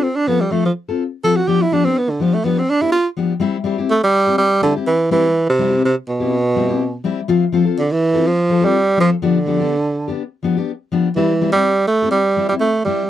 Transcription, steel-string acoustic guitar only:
0.27 F3 C4 F4 A4
0.51 F3 C4 F4 A4
0.89 C4 F4 A4
1.24 F3 C4 F4 A4
1.47 F3 B3 D4 G4
1.72 F3 B3 D4 G4
1.85 B3 D4 G4
2.20 F3 B3 D4 G4
2.44 F3 B3 D4 G4
2.82 B3 D4 G4
3.17 F3 B3 D4 G4
3.40 G3 C4 E4 G4
3.64 G3 C4 E4 G4
3.78 C4 E4 G4
4.27 C4 E4 G4
4.62 G3 C4 E4 G4
4.76 C4 E4 G4
5.10 G3 C4 E4 G4
5.59 G3 C4 E4 G4
5.71 C4 E4 G4
6.20 C4 E4 G4
6.55 G3 C4 E4 G4
6.68 C4 E4 G4
7.04 G3 C4 E4 G4
7.28 F3 C4 F4, muted steel-string acoustic guitar stroke
7.52 F3 C4 F4 A4
7.65 C4 F4 A4
8.14 C4 F4 A4
8.49 F3 C4 F4 A4
8.61 C4 F4 A4
8.97 F3 C4 F4 A4
9.22 F3 B3 D4 G4
9.46 F3 B3 D4 G4
9.60 B3 D4 G4
10.08 B3 D4 G4
10.43 F3 B3 D4 G4
10.57 B3 D4 G4
10.92 F3 B3 D4 G4
11.16 G3 C4 E4 G4
11.41 G3 C4 E4 G4
11.55 C4 E4
12.02 C4 E4 G4
12.37 G3 C4 E4 G4
12.52 C4 E4
12.86 G3 C4 E4 G4

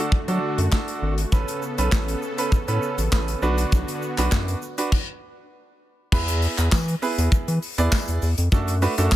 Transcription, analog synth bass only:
0.12 F#3
0.28 F#3
0.58 F#2
1.02 G#1
1.32 A1
1.78 B1
1.92 A1
2.52 A2
2.68 A2
2.98 A1
3.12 A1
3.42 B1
3.72 B1
4.18 B1
4.32 F#2
6.12 E2
6.58 E2
6.72 E3
7.18 E2
7.32 E3
7.48 E3
7.78 E2
8.08 E2
8.22 E2
8.38 F2
8.52 F#2
8.98 F#2
9.12 F#3

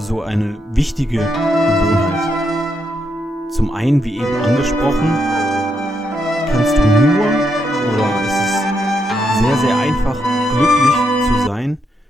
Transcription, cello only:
1.16 D3
1.36 E3
2.30 E3
4.19 B2
4.58 B2
4.77 B2
4.95 A2
5.37 G2
5.74 G3
6.13 E3
6.50 D3
7.63 B2
8.00 G3
9.11 A3
9.47 B3
10.21 B3
10.56 D4
10.93 B3

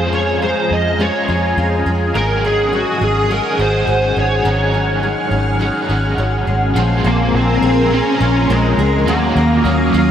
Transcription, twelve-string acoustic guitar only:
Already playing: F3 G#3 C4 F4
0.13 C4
0.42 G#3
1.00 G#3
1.28 F4
1.58 C4
1.86 G#3
2.15 D#3
2.45 C#4
2.73 G#3
3.01 C#4
3.31 G#3
3.59 F#4
3.87 C#4
4.17 G#3
4.45 D#3
4.74 C#4
5.03 G#3
5.31 C#4
5.61 G#3
5.89 F#4
6.18 C#4
6.47 G#3
6.76 F3
7.04 C4
7.62 G#4
8.20 C#4
8.50 C4
8.79 G#4
9.08 F#3
9.36 A#3
9.65 C#4
9.94 F4

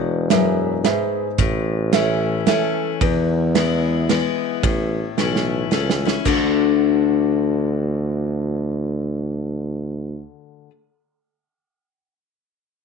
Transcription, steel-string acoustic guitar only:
Already playing: E2
0.31 F#2
0.85 G#2
1.39 A2
1.93 E3 A3 C#4 E4
2.46 E3 A3 C#4 E4
3.01 E2
3.55 E3 G#3 B3 E4
4.09 E3 G#3 B3 E4
4.64 A2
5.18 E3 A3 C#4 E4
5.71 E3 A3 C#4 E4
6.05 C#4 E4
6.25 D3 A3 D4 F#4

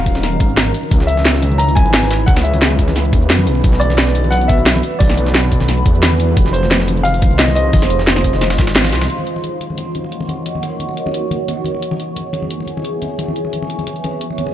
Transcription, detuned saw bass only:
Already playing: D#1
0.40 G#1
0.91 C#2
1.85 G#1
2.28 C#2
3.13 D#2
3.30 F#2
3.47 B1
3.64 B1
5.00 B1
5.86 E2
6.37 F1
7.31 C2
7.73 F1
8.59 G#1
8.93 C2

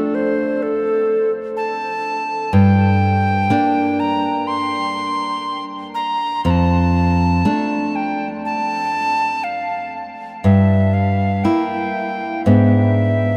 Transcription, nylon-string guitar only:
Already playing: A3 D4
2.53 G2
3.50 A#3 D4
6.45 F2
7.45 A3 D4
10.44 G2
11.44 A#3 E4
12.46 G#2 B3 D4

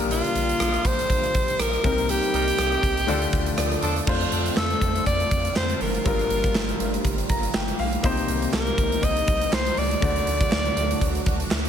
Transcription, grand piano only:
Already playing: A#2 G3 D4 F4 A#4 A#5
1.83 C3 G3 C4 D#4 A#4
3.07 D3 A3 D4 F4 D5
3.58 D5
4.06 A3 D4 F4 C5
6.05 G2 G3 D4 F4 A#4
7.30 A#5
7.55 G5
7.79 F5
8.03 C3 A#3 D#4 G4 C5
10.01 D3 A3 D4 F#4 D5

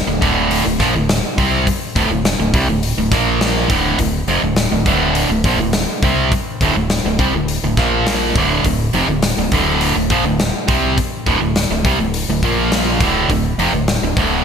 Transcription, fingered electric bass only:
0.07 D1
0.22 D1
0.66 D1
0.80 A#1
0.95 D1
1.38 C2
1.96 D1
2.09 D1
2.39 D1
2.53 C2
2.68 D1
2.97 D1
3.12 A#1
3.70 D1
3.99 D1
4.27 F1
4.42 D1
4.72 D1
4.86 D1
5.29 D1
5.44 A#1
5.57 D1
6.03 C2
6.61 D1
6.75 D1
7.04 D1
7.19 C2
7.33 D1
7.63 D1
7.77 A#1
8.35 D1
8.65 D1
8.94 F1
9.07 D1
9.37 D1
9.52 D1
9.96 D1
10.10 A#1
10.24 D1
10.69 C2
11.27 D1
11.41 D1
11.70 D1
11.85 C2
12.00 D1
12.29 D1
12.43 A#1
13.00 D1
13.29 D1
13.58 F1
13.72 D1
14.02 D1
14.17 D1

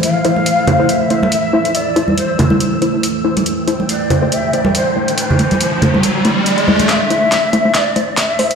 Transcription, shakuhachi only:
0.03 F5
0.89 E5
1.75 D5
2.18 C5
3.89 D5
4.32 E5
4.54 D5
4.75 C5
5.18 C5
6.46 D5
6.89 E5 F5
7.75 D5
8.18 E5

